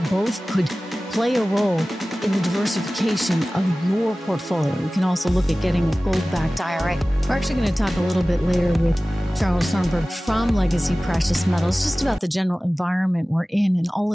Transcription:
<<
  \new Staff \with { instrumentName = "Supersaw synth" } { \time 4/4 \key fis \minor \tempo 4 = 138 << { b'1 | a'1 | gis'1 | cis''1~ |
cis''1 | fis''1~ | fis''1 | } \\ { <fis d'>1 | <fis e'>1 | <e cis'>1 | <fis cis'>1~ |
<fis cis'>1~ | <fis cis'>1~ | <fis cis'>1 | } >> }
  \new Staff \with { instrumentName = "Wobble bass" } { \clef bass \time 4/4 \key fis \minor r1 | r1 | r1 | fis,,8 gis,,4 fis,4 e,,8 r8 gis,,16 fis,,16~ |
fis,,4~ fis,,16 gis,,8 e,,8 fis,8 fis,,8 e,,8 fis,,16 | fis,,8 gis,,4 fis,4 e,,8 r8 gis,,16 fis,,16~ | fis,,4~ fis,,16 gis,,8 fis,4. fis,,16 fis,,8 | }
  \new DrumStaff \with { instrumentName = "Drums" } \drummode { \time 4/4 sn8 <hh sn>8 sn8 <hh sn>8 sn8 <hh sn>8 sn8 <hh sn>8 | sn16 sn16 <hh sn>16 sn16 sn16 sn16 <hh sn>16 sn16 sn16 sn16 <hh sn>16 sn16 sn16 sn16 <hh sn>16 sn16 | r4 r4 r4 r4 | <cymc bd>8 hh8 r8 <hh bd>8 sn8 hh8 r8 hh8 |
bd8 hh8 r8 <hh bd>8 sn8 hh16 bd16 r8 hh8 | bd8 hh8 r8 <hh bd>8 sn8 hh8 r8 hh8 | bd8 hh8 r8 <hh bd>8 sn8 hh16 bd16 r8 hh8 | }
>>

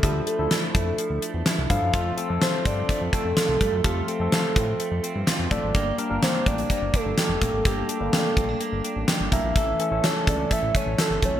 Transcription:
<<
  \new Staff \with { instrumentName = "Soft synth lead" } { \time 4/4 \key f \major \tempo 4 = 126 g'8 a'2 r4 f''8~ | f''8 r8 c''8 d''8 d''8 a'4. | g'8 a'2 r4 d''8~ | d''8 r8 c''8 d''8 d''8 a'4. |
g'8 a'2 r4 e''8~ | e''4 cis''8 d''8 e''8 cis''8 a'8 cis''8 | }
  \new Staff \with { instrumentName = "Clean electric guitar" } { \time 4/4 \key f \major <f a e'>8 a8 e'8 a8 f8 a8 e'8 f8 | <a f'>8 c'8 f'8 c'8 a8 c'8 f'8 a8 | <a f'>8 c'8 f'8 c'8 a8 c'8 f'8 a8 | <bes g'>8 d'8 g'8 d'8 bes8 d'8 g'8 bes8 |
<bes g'>8 d'8 g'8 c'16 d'16 bes8 d'8 g'8 bes8 | <e a'>8 cis'8 a'8 cis'8 a8 cis'8 a'8 a8 | }
  \new Staff \with { instrumentName = "Tine electric piano" } { \time 4/4 \key f \major <f d' e' a'>8 r16 <f d' e' a'>4. r4 r16 <f d' e' a'>16 r16 | <f a c' a'>16 r16 <f a c' a'>16 <f a c' a'>4. r4. r16 | <f a c' a'>8 r16 <f a c' a'>4. r4 r16 <f a c' a'>16 r16 | <g bes d' bes'>16 r16 <g bes d' bes'>16 <g bes d' bes'>4. r4. r16 |
<g bes d' a'>8 r16 <g bes d' g'>4. r4 r16 <g bes d' bes'>16 r16 | <e a cis' a'>16 r16 <e a cis' a'>16 <e a cis' a'>4. r4. r16 | }
  \new Staff \with { instrumentName = "Analog synth bass" } { \clef bass \time 4/4 \key f \major d,8 r16 d,16 r8 f,8 r16 d,16 r16 e,16 r16 c,16 g,16 fis,16 | f,8 r16 f,16 r8 g,8 r16 f,16 r16 f,16 r16 c,16 g,16 fis,16 | f,8 r16 f,16 r8 a,8 r16 f,16 r16 g,16 r16 f,16 a,,16 gis,,16 | g,,8 r16 g,,16 r8 a,,8 r16 g,,16 r16 g,,16 r16 f,,16 a,,16 gis,,16 |
g,,8 r16 g,,16 r8 bes,,8 r16 g,,16 r16 a,,16 r16 g,,16 b,,16 bes,,16 | a,,8 r16 a,,16 r8 cis,8 r16 a,,16 r16 a,,16 r16 g,,16 b,,16 bes,,16 | }
  \new DrumStaff \with { instrumentName = "Drums" } \drummode { \time 4/4 <hh bd>8 hh8 <hh sn>8 <hh bd>8 hh8 hh8 <hh sn>8 <hh bd>8 | <hh bd>8 hh8 <hh sn>8 <hh bd>8 <hh bd>8 <hh bd>8 <hh sn>8 <hh bd>8 | <hh bd>8 hh8 <hh sn>8 <hh bd>8 hh8 hh8 <hh sn>8 <hh bd>8 | <hh bd>8 hh8 <hh sn>8 <hh bd>16 hh16 <hh bd>8 <hh bd>8 <hh sn>8 <hh bd>8 |
<hh bd>8 hh8 <hh sn>8 <hh bd>8 hh8 hh8 <hh sn>8 <hh bd>8 | <hh bd>8 hh8 <hh sn>8 <hh bd>8 <hh bd>8 <hh bd>8 <hh sn>8 <hh bd>8 | }
>>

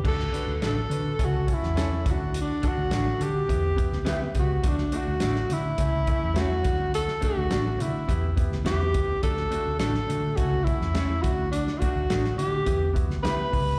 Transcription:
<<
  \new Staff \with { instrumentName = "Clean electric guitar" } { \time 4/4 \key d \major \tempo 4 = 104 r4 <d' fis' a' d''>8 r4. <cis' e' a' cis''>8 r8 | r4 <d' fis' a' d''>8 r4. <e' g' b' e''>8 r8 | r4 <d' fis' a' d''>8 r4. <cis' e' a' cis''>8 r8 | r4 <d' fis' a' d''>8 r4. <e' g' b' e''>8 r8 |
r4 <d' fis' a' d''>8 r4. <cis' e' a' cis''>8 r8 | r4 <d' fis' a' d''>8 r4. <e' g' b' e''>8 r8 | }
  \new Staff \with { instrumentName = "Tenor saxophone" } { \time 4/4 \key d \major a'4 a'4 fis'8 e'4 fis'8 | d'8 fis'4 g'4. r8 fis'8 | d'8 fis'4 e'4. fis'4 | a'8 fis'4 e'4 r8 g'4 |
a'4 a'4 fis'8 e'4 fis'8 | d'8 fis'4 g'4 r8 b'4 | }
  \new Staff \with { instrumentName = "Upright piano" } { \time 4/4 \key d \major <d' fis' a'>8 <d' fis' b'>8 <d' fis' a'>8 <d' fis' b'>8 <cis' e' a'>8 <cis' e' a'>8 <cis' e' a'>8 <d' fis' a'>8~ | <d' fis' a'>8 <d' fis' a'>8 <d' fis' a'>8 <d' fis' a'>8 <b e' g'>8 <b e' g'>8 <b e' g'>8 <b e' g'>8 | <a d' fis'>8 <a d' fis'>8 <a d' fis'>8 <a d' fis'>8 <a cis' e'>8 <a cis' e'>8 <a cis' e'>8 <a d' fis'>8~ | <a d' fis'>8 <a d' fis'>8 <a d' a'>8 <a d' fis'>8 <b e' g'>8 <b e' g'>8 <b e' g'>8 <b e' g'>8 |
<a d' fis'>8 <a d' fis'>8 <a d' fis'>8 <a d' fis'>8 <a cis' e'>8 <a cis' e'>8 <a cis' e'>8 <a d' fis'>8~ | <a d' fis'>8 <a d' fis'>8 <a d' fis'>8 <a d' e'>8 <b e' g'>8 <b e' fis'>8 <b e' g'>8 <b e' g'>8 | }
  \new Staff \with { instrumentName = "Fingered electric bass" } { \clef bass \time 4/4 \key d \major d,8 r16 d,16 a,,8 d8 cis,8. e,8. d,8~ | d,8 r16 d,16 a,,8 d8 e,8. d,8. cis,8 | d,8 r16 d,16 a,,8 d8 cis,8. e,8. d,8~ | d,8 r16 d,16 a,,8 d8 e,8. d,16 e,8 d,8 |
d,8 r16 d,16 a,,8 d8 cis,8. e,8. d,8~ | d,8 r16 d,16 a,,8 d8 e,8. d,8. cis,8 | }
  \new DrumStaff \with { instrumentName = "Drums" } \drummode { \time 4/4 <cymc bd>16 sn16 hh8 <hh sn>8 hh8 <hh bd>8 <hh bd>16 sn16 <hh sn>8 <hh bd>8 | hh8 <hh bd>8 <hh sn>8 hh8 <hh bd>8 <hh bd>16 sn16 <hh sn>8 <hh bd>8 | <hh bd>16 sn16 hh8 <hh sn>16 sn16 hh8 <hh bd>8 <hh bd>8 <hh sn>8 <hh bd>8 | hh16 sn16 <hh bd>8 <hh sn>8 hh8 <hh bd>8 <hh bd>16 sn16 <hh sn>8 <hh bd>8 |
<hh bd>16 sn16 hh8 <hh sn>16 sn16 hh8 <hh bd>8 <hh bd>16 sn16 <hh sn>8 <hh bd>8 | hh16 sn16 <hh bd>8 <hh sn>16 sn16 hh8 <hh bd>8 <hh bd>16 sn16 <hh sn>8 <hho bd>8 | }
>>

